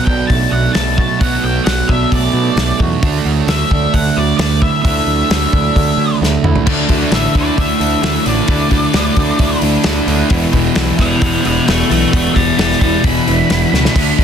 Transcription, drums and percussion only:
0.07 kick
0.30 kick, open hi-hat
0.75 snare, open hi-hat
0.98 kick
1.21 kick, open hi-hat
1.66 snare, open hi-hat
1.89 kick
2.12 kick, open hi-hat
2.57 snare, open hi-hat
2.80 kick
3.03 kick, open hi-hat
3.48 snare, open hi-hat
3.71 kick
3.94 kick, open hi-hat
4.39 snare, open hi-hat
4.62 kick
4.85 kick, open hi-hat
5.30 snare, open hi-hat
5.53 kick
5.76 kick, open hi-hat
6.23 snare
6.44 mid tom
6.56 floor tom
6.67 kick, crash
6.89 kick, open hi-hat
7.12 snare, open hi-hat
7.35 kick, open hi-hat
7.58 kick, open hi-hat
7.81 open hi-hat
8.03 snare, open hi-hat
8.26 open hi-hat
8.48 kick, open hi-hat
8.71 kick, open hi-hat
8.94 snare, open hi-hat
9.16 kick, open hi-hat
9.39 kick, open hi-hat
9.62 open hi-hat
9.84 snare, open hi-hat
10.08 open hi-hat
10.30 kick, open hi-hat
10.53 kick, open hi-hat
10.75 snare, open hi-hat
10.99 kick, snare, open hi-hat
11.22 kick, open hi-hat
11.45 open hi-hat
11.68 snare, open hi-hat
11.91 open hi-hat
12.13 kick, open hi-hat
12.36 kick, open hi-hat
12.59 snare, open hi-hat
12.71 snare
12.81 kick, open hi-hat
13.04 kick, open hi-hat
13.28 open hi-hat
13.50 snare, open hi-hat
13.74 snare
13.85 snare
13.96 kick, open hi-hat, crash
14.19 kick, open hi-hat

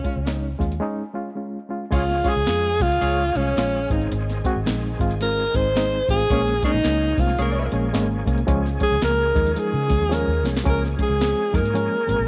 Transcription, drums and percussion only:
0.04 kick, closed hi-hat
0.27 snare, closed hi-hat
0.60 kick, snare, closed hi-hat
0.72 closed hi-hat
1.92 kick, closed hi-hat, crash
2.10 snare
2.24 kick, closed hi-hat
2.47 snare, closed hi-hat
2.80 kick, snare, closed hi-hat
2.92 closed hi-hat
3.02 closed hi-hat
3.35 closed hi-hat
3.57 snare, closed hi-hat
3.90 kick, closed hi-hat
4.02 closed hi-hat
4.12 closed hi-hat
4.30 snare
4.45 kick, closed hi-hat
4.66 snare, closed hi-hat
5.00 kick, closed hi-hat
5.11 closed hi-hat
5.21 closed hi-hat
5.54 kick, closed hi-hat
5.76 snare, closed hi-hat
6.09 kick, closed hi-hat
6.20 closed hi-hat
6.30 kick, closed hi-hat
6.48 snare
6.63 kick, closed hi-hat
6.84 snare, closed hi-hat
7.17 kick, snare, closed hi-hat
7.29 closed hi-hat
7.39 closed hi-hat
7.72 closed hi-hat
7.94 snare, closed hi-hat
8.27 kick, closed hi-hat
8.38 closed hi-hat
8.48 kick, closed hi-hat
8.66 snare
8.80 kick, closed hi-hat
9.02 snare, closed hi-hat
9.35 kick, closed hi-hat
9.47 closed hi-hat
9.56 closed hi-hat
9.90 kick, snare, closed hi-hat
10.12 snare, closed hi-hat
10.45 snare, open hi-hat
10.57 snare
10.66 kick, closed hi-hat
10.85 snare
10.99 kick, closed hi-hat
11.21 snare, closed hi-hat
11.54 kick, snare, closed hi-hat
11.66 closed hi-hat
11.75 closed hi-hat
12.09 closed hi-hat

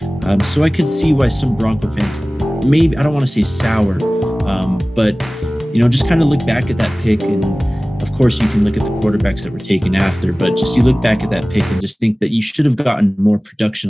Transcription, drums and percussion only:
0.00 closed hi-hat
0.22 closed hi-hat, high conga
0.40 snare, closed hi-hat, high conga
0.62 closed hi-hat, high conga
0.80 closed hi-hat
1.02 closed hi-hat, high conga
1.20 kick, closed hi-hat, high conga
1.42 closed hi-hat, high conga
1.60 closed hi-hat
1.82 closed hi-hat, high conga
2.00 snare, closed hi-hat, high conga
2.22 closed hi-hat, high conga
2.40 closed hi-hat
2.62 closed hi-hat, high conga
2.80 kick, closed hi-hat, high conga
3.02 closed hi-hat, high conga
3.20 closed hi-hat
3.42 closed hi-hat, high conga
3.60 snare, closed hi-hat, high conga
3.82 closed hi-hat, high conga
4.00 closed hi-hat
4.22 closed hi-hat, high conga
4.40 kick, closed hi-hat, high conga
4.62 closed hi-hat, high conga
4.80 kick, closed hi-hat
5.02 closed hi-hat, high conga
5.20 snare, closed hi-hat, high conga
5.42 closed hi-hat, high conga
5.60 closed hi-hat, high tom
5.82 closed hi-hat, mid tom, high conga
6.00 kick, closed hi-hat, high conga
6.22 closed hi-hat, high conga
6.40 closed hi-hat
6.62 closed hi-hat, high conga
6.80 snare, closed hi-hat, high conga
7.02 closed hi-hat, high conga
7.20 closed hi-hat
7.42 closed hi-hat, high conga
7.60 kick, closed hi-hat, high conga
7.83 closed hi-hat, high conga
8.00 closed hi-hat
8.22 closed hi-hat, high conga
8.40 snare, closed hi-hat, high conga
8.62 closed hi-hat, high conga
8.80 closed hi-hat
9.02 closed hi-hat, high conga
9.20 kick, closed hi-hat, high conga
9.42 closed hi-hat, high conga
9.60 closed hi-hat
9.82 closed hi-hat, high conga
10.00 snare, closed hi-hat, high conga
10.22 closed hi-hat, high conga
10.40 closed hi-hat
10.62 closed hi-hat, high conga
10.80 kick, closed hi-hat, high conga
11.02 closed hi-hat, high conga
11.20 closed hi-hat
11.42 closed hi-hat, high conga
11.60 snare, closed hi-hat, high conga

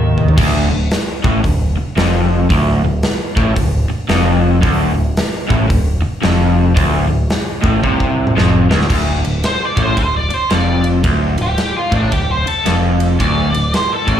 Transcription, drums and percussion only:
0.18 floor tom
0.28 floor tom
0.38 kick, crash
0.91 snare, open hi-hat
1.24 kick
1.44 kick, open hi-hat
1.97 snare, open hi-hat
2.50 kick, open hi-hat
3.03 snare, open hi-hat
3.37 kick
3.56 kick, open hi-hat
4.09 snare, open hi-hat
4.63 kick, open hi-hat
5.17 snare, open hi-hat
5.50 kick
5.70 kick, open hi-hat
6.23 snare, open hi-hat
6.77 kick, open hi-hat
7.30 snare, open hi-hat
7.64 kick
7.84 kick
8.00 kick
8.27 mid tom
8.38 snare
8.71 snare
8.81 snare
8.90 kick, crash
9.25 ride
9.44 snare, ride
9.77 kick, ride
9.97 kick, ride
10.30 ride
10.50 snare, ride
10.84 ride
11.04 kick, ride
11.38 ride
11.58 snare, ride
11.92 kick, ride
12.12 kick, ride
12.47 ride
12.66 snare, ride
13.00 ride
13.20 kick, ride
13.54 ride
13.74 snare, ride
14.08 kick, ride

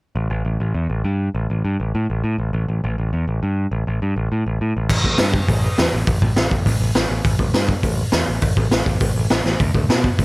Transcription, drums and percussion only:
4.90 kick, crash
5.04 kick
5.18 snare, open hi-hat
5.34 kick
5.48 kick, open hi-hat
5.78 snare, open hi-hat
6.07 kick, open hi-hat
6.22 kick
6.36 snare, open hi-hat
6.51 kick
6.66 kick, open hi-hat
6.95 snare, open hi-hat
7.25 kick, open hi-hat
7.39 kick
7.54 snare, open hi-hat
7.69 kick
7.83 kick, open hi-hat
8.12 snare, open hi-hat
8.42 kick, open hi-hat
8.57 kick
8.71 snare, open hi-hat
8.86 kick
9.00 kick, open hi-hat
9.30 snare, open hi-hat
9.45 snare
9.60 kick, open hi-hat
9.75 kick
9.90 snare, open hi-hat
10.04 kick
10.19 kick, open hi-hat

